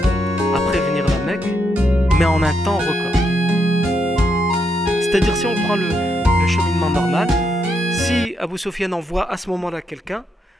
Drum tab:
HH |xxxxxx|xxxxxx|xxxxxx|xxxxxx|
SD |---o--|---o--|---o--|---o--|
BD |o--o--|o--o--|o--o--|o--o--|